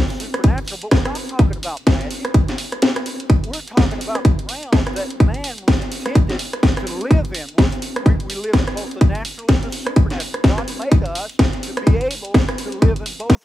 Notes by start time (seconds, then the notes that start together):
0.10 closed hi-hat
0.20 open hi-hat
0.34 cross-stick, closed hi-hat
0.44 kick, closed hi-hat
0.58 closed hi-hat
0.68 open hi-hat
0.82 closed hi-hat
0.91 kick, cross-stick, snare, closed hi-hat
1.05 cross-stick, closed hi-hat
1.15 open hi-hat
1.29 closed hi-hat
1.39 kick, closed hi-hat
1.53 closed hi-hat
1.63 open hi-hat
1.77 closed hi-hat
1.87 kick, snare, closed hi-hat
2.01 closed hi-hat
2.11 open hi-hat
2.25 cross-stick, closed hi-hat
2.34 kick, closed hi-hat
2.48 snare, closed hi-hat
2.58 open hi-hat
2.72 cross-stick, closed hi-hat
2.82 snare, closed hi-hat
2.96 cross-stick, closed hi-hat
3.06 open hi-hat
3.20 closed hi-hat
3.30 kick, closed hi-hat
3.44 closed hi-hat
3.53 open hi-hat
3.68 closed hi-hat
3.77 kick, snare, closed hi-hat
3.91 closed hi-hat
4.01 open hi-hat
4.15 cross-stick, closed hi-hat
4.25 kick, closed hi-hat
4.39 closed hi-hat
4.49 open hi-hat
4.63 closed hi-hat
4.73 kick, cross-stick, snare, closed hi-hat
4.87 cross-stick, closed hi-hat
4.96 open hi-hat
5.10 closed hi-hat
5.20 kick, closed hi-hat
5.34 closed hi-hat
5.44 open hi-hat
5.58 closed hi-hat
5.68 kick, snare, closed hi-hat
5.82 closed hi-hat
5.92 open hi-hat
6.06 cross-stick, closed hi-hat
6.15 kick, closed hi-hat
6.29 snare, closed hi-hat
6.39 open hi-hat
6.53 cross-stick, closed hi-hat
6.63 kick, snare, closed hi-hat
6.77 cross-stick, closed hi-hat
6.87 open hi-hat
7.01 closed hi-hat
7.11 kick, closed hi-hat
7.25 closed hi-hat
7.35 open hi-hat
7.49 closed hi-hat
7.58 kick, snare, closed hi-hat
7.72 closed hi-hat
7.82 open hi-hat
7.96 cross-stick, closed hi-hat
8.06 kick, closed hi-hat
8.20 closed hi-hat
8.30 open hi-hat
8.44 closed hi-hat
8.53 kick, cross-stick, snare, closed hi-hat
8.67 cross-stick, closed hi-hat
8.77 open hi-hat
8.91 closed hi-hat
9.01 kick, closed hi-hat
9.15 closed hi-hat
9.25 open hi-hat
9.39 closed hi-hat
9.49 kick, snare, closed hi-hat
9.63 closed hi-hat
9.72 open hi-hat
9.87 cross-stick, closed hi-hat
9.96 kick, closed hi-hat
10.10 snare, closed hi-hat
10.20 open hi-hat
10.34 cross-stick, closed hi-hat
10.44 kick, snare, closed hi-hat
10.58 cross-stick, closed hi-hat
10.68 open hi-hat
10.82 closed hi-hat
10.92 kick, closed hi-hat
11.06 closed hi-hat
11.15 open hi-hat
11.29 closed hi-hat
11.39 kick, snare, closed hi-hat
11.53 closed hi-hat
11.63 open hi-hat
11.77 cross-stick, closed hi-hat
11.87 kick, closed hi-hat
12.01 closed hi-hat
12.11 open hi-hat
12.25 closed hi-hat
12.34 kick, cross-stick, snare, closed hi-hat
12.49 cross-stick, closed hi-hat
12.58 open hi-hat
12.72 closed hi-hat
12.82 kick, closed hi-hat
12.96 closed hi-hat
13.06 open hi-hat
13.20 closed hi-hat
13.30 kick, snare, closed hi-hat